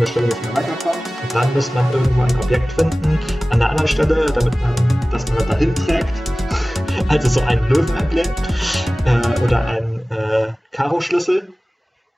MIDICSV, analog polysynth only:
0, 0, Header, 1, 2, 480
1, 0, Start_track
1, 0, Key_signature, 3, "minor"
1, 0, Tempo, 495868
1, 60, Time_signature, 4, 2, 24, 8
1, 9407, End_track
2, 0, Start_track
2, 0, Title_t, "Analog polysynth"
2, 0, Program_c, 0, 90
2, 58, Note_on_c, 0, 66, 104
2, 280, Note_off_c, 0, 66, 0
2, 299, Note_on_c, 0, 66, 101
2, 520, Note_off_c, 0, 66, 0
2, 539, Note_on_c, 0, 66, 110
2, 760, Note_off_c, 0, 66, 0
2, 779, Note_on_c, 0, 66, 104
2, 1000, Note_off_c, 0, 66, 0
2, 1019, Note_on_c, 0, 66, 103
2, 1241, Note_off_c, 0, 66, 0
2, 1259, Note_on_c, 0, 66, 107
2, 1481, Note_off_c, 0, 66, 0
2, 1979, Note_on_c, 0, 66, 114
2, 2846, Note_off_c, 0, 66, 0
2, 2941, Note_on_c, 0, 68, 108
2, 4287, Note_off_c, 0, 68, 0
2, 4380, Note_on_c, 0, 68, 104
2, 5006, Note_off_c, 0, 68, 0
2, 5099, Note_on_c, 0, 69, 97
2, 5726, Note_off_c, 0, 69, 0
2, 5820, Note_on_c, 0, 64, 115
2, 6686, Note_off_c, 0, 64, 0
2, 6782, Note_on_c, 0, 66, 106
2, 8127, Note_off_c, 0, 66, 0
2, 8220, Note_on_c, 0, 63, 105
2, 8846, Note_off_c, 0, 63, 0
2, 8939, Note_on_c, 0, 61, 99
2, 9407, Note_off_c, 0, 61, 0
2, 9407, End_track
0, 0, End_of_file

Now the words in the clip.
der Stelle nicht mehr weiterkommt. Und dann muss man irgendwo ein Objekt finden an einer anderen Stelle, damit man, dass man da dahin trägt. also so ein Löwenemblem äh, oder ein äh, Karo-Schlüssel